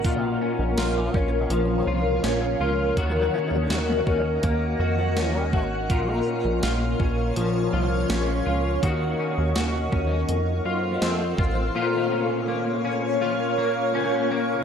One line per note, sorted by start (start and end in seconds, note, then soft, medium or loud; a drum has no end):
0.00 2.09 A#3 medium
0.00 0.41 C#4 medium
0.00 8.79 A#4 medium
0.00 5.86 A#5 medium
0.05 0.37 A#1 loud
0.05 2.97 A#2 medium
0.05 0.77 F4 medium
0.05 2.95 C#5 medium
0.05 2.94 F5 medium
0.05 kick medium
0.05 closed hi-hat medium
0.41 1.14 C#4 soft
0.59 0.75 A#1 medium
0.77 1.10 A#1 medium
0.77 1.86 F4 medium
0.77 snare loud
0.77 closed hi-hat medium
1.14 1.46 A#1 medium
1.14 2.23 C#4 soft
1.14 kick medium
1.50 1.83 A#1 medium
1.50 2.97 F3 medium
1.50 closed hi-hat medium
1.87 2.19 C2 loud
1.87 2.59 F4 medium
2.23 2.56 A#1 medium
2.23 3.33 C#4 medium
2.23 snare medium
2.23 closed hi-hat medium
2.60 2.92 C#2 medium
2.60 2.97 F4 medium
2.96 3.29 D#2 medium
2.96 5.90 D#3 medium
2.96 3.69 F#4 medium
2.96 5.87 D#5 medium
2.96 5.87 F#5 medium
2.96 kick medium
2.96 closed hi-hat medium
3.34 4.06 C#4 soft
3.51 3.68 D#2 medium
3.69 4.02 D#2 medium
3.69 4.79 F#4 medium
3.69 snare loud
3.69 closed hi-hat medium
4.07 4.39 D#2 medium
4.07 5.16 C#4 medium
4.07 kick medium
4.43 4.76 D#2 medium
4.43 7.93 A#3 medium
4.43 kick medium
4.43 closed hi-hat medium
4.79 5.18 F2 medium
4.79 5.52 F#4 medium
5.16 5.54 D#2 loud
5.16 6.26 C#4 medium
5.16 snare medium
5.16 closed hi-hat medium
5.53 5.91 G#1 medium
5.53 5.90 F#4 medium
5.53 kick medium
5.89 6.22 A#1 loud
5.89 8.82 A#2 medium
5.89 6.62 F4 medium
5.89 8.79 C#5 medium
5.89 8.80 F5 medium
5.89 10.25 C#6 medium
5.89 kick medium
5.89 closed hi-hat medium
6.27 6.99 C#4 medium
6.45 6.61 A#1 medium
6.63 6.95 A#1 medium
6.63 7.72 F4 medium
6.63 snare loud
6.63 closed hi-hat medium
7.00 7.32 A#1 loud
7.00 8.09 C#4 medium
7.00 kick medium
7.36 7.69 A#1 loud
7.36 8.82 F3 medium
7.36 closed hi-hat medium
7.73 8.05 C2 medium
7.73 8.45 F4 medium
8.09 8.42 A#1 medium
8.09 8.90 C#4 medium
8.09 snare loud
8.09 closed hi-hat medium
8.46 8.78 C#2 medium
8.46 8.82 F4 medium
8.82 9.15 D#2 loud
8.82 10.36 D#3 medium
8.82 9.54 F#4 medium
8.82 10.27 A#4 medium
8.82 10.27 D#5 medium
8.82 10.27 F#5 medium
8.82 kick medium
8.82 closed hi-hat medium
9.20 9.91 C#4 soft
9.38 9.54 D#2 medium
9.55 9.88 D#2 medium
9.55 10.36 F#4 soft
9.55 snare loud
9.55 closed hi-hat medium
9.92 10.25 D#2 medium
9.92 10.36 C#4 soft
9.92 kick medium
10.29 10.61 F2 medium
10.29 11.74 A4 medium
10.29 11.74 C5 medium
10.29 11.74 F5 medium
10.29 11.74 C6 medium
10.29 closed hi-hat medium
10.65 10.98 F#2 medium
10.65 11.38 F4 medium
11.02 11.34 F2 loud
11.02 11.82 C4 medium
11.02 snare loud
11.02 closed hi-hat medium
11.38 11.71 A1 medium
11.38 11.75 F4 medium
11.38 kick medium
11.75 14.63 A#2 medium
11.75 13.20 F4 medium
11.75 14.63 A#4 medium
11.75 14.63 C#5 medium
11.75 14.63 F5 medium
11.75 14.63 C#6 loud
12.12 12.84 C#4 medium
12.48 13.57 A#3 medium
12.85 13.94 C#4 medium
13.21 14.63 F4 medium
13.58 14.30 A#3 medium
13.94 14.63 C#4 medium
14.31 14.63 A#3 medium